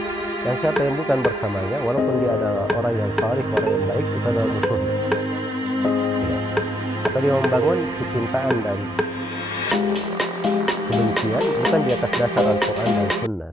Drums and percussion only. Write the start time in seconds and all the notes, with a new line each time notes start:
0.76 cross-stick
1.25 cross-stick
2.70 cross-stick
3.18 cross-stick
3.57 cross-stick
4.63 cross-stick
5.12 cross-stick
6.57 cross-stick
7.05 cross-stick
7.44 cross-stick
8.51 cross-stick
8.99 cross-stick
9.71 snare
9.96 open hi-hat
10.20 snare
10.44 open hi-hat
10.68 snare
10.92 open hi-hat
11.16 snare
11.41 open hi-hat
11.65 snare
11.89 open hi-hat
12.13 snare
12.37 open hi-hat
12.62 snare
12.76 open hi-hat
12.86 open hi-hat
13.10 snare